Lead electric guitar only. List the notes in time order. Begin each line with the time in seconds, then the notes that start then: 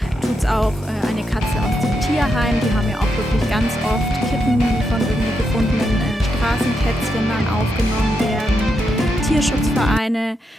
1.43 A5
1.66 F#5
2.25 D#5
2.64 D5
3.04 C5
3.42 D5
3.84 F#5
4.22 F#5
4.62 F#5
4.81 D5
5.41 C5
5.60 C5
5.83 D5
7.99 A5
8.19 F5
8.40 D5
8.61 C5
8.80 A4
9.00 F4
9.20 D4